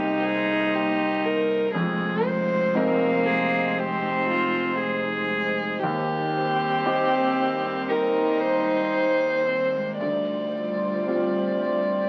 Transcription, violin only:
0.00 0.25 G4 soft
0.24 0.76 G#4 medium
0.74 1.26 G4 medium
1.25 1.74 A#4 medium
1.74 2.27 G#4 medium
2.26 2.78 C5 medium
2.76 3.28 A#4 medium
3.26 3.80 G#4 medium
3.78 4.29 G4 medium
4.30 4.79 F4 medium
4.79 5.80 G#4 medium
5.84 7.91 G4 medium
7.89 8.42 A#4 medium
8.40 9.99 C5 medium
10.00 12.09 D5 soft

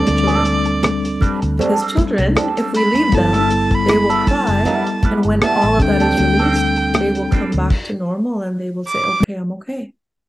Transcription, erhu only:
0.00 1.23 D5 medium
2.77 3.16 B5 medium
3.15 3.76 A5 medium
3.74 4.30 B5 medium
4.28 5.04 A5 medium
5.43 5.84 A5 medium
5.82 7.34 G5 loud
8.87 9.24 D6 medium

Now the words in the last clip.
are children because children if we leave them they will cry and when all of that is released they will come back to normal and they will say okay i'm okay